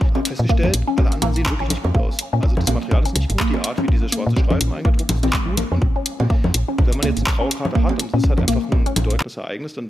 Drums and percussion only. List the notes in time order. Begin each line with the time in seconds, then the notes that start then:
0.01 kick
0.15 low bongo
0.25 closed hi-hat
0.49 kick
0.63 low conga
0.74 closed hi-hat
0.98 kick, low bongo
1.12 closed hi-hat
1.22 closed hi-hat, low conga
1.36 closed hi-hat
1.46 kick, clap
1.70 closed hi-hat, low conga
1.84 low bongo
1.94 kick
2.19 closed hi-hat
2.43 kick
2.57 low conga
2.67 closed hi-hat, low bongo
2.91 kick, low conga
3.05 closed hi-hat
3.16 closed hi-hat
3.30 closed hi-hat
3.40 kick, clap
3.54 low bongo
3.64 closed hi-hat
3.78 low conga
3.88 kick
4.12 closed hi-hat
4.36 kick, low bongo
4.50 low conga
4.61 closed hi-hat
4.85 kick
4.99 closed hi-hat
5.09 closed hi-hat, low conga
5.23 closed hi-hat, low bongo
5.33 kick, clap
5.57 closed hi-hat, low conga
5.82 kick
6.06 closed hi-hat
6.20 low bongo
6.30 kick
6.44 low conga
6.54 closed hi-hat
6.78 kick, low conga
6.92 closed hi-hat
7.03 closed hi-hat, low bongo
7.17 closed hi-hat
7.27 kick, clap
7.51 closed hi-hat
7.65 low conga
7.75 kick
7.89 low bongo
7.99 closed hi-hat
8.24 kick
8.38 low conga
8.48 closed hi-hat
8.72 kick, low bongo
8.86 closed hi-hat
8.96 closed hi-hat, low conga
9.10 closed hi-hat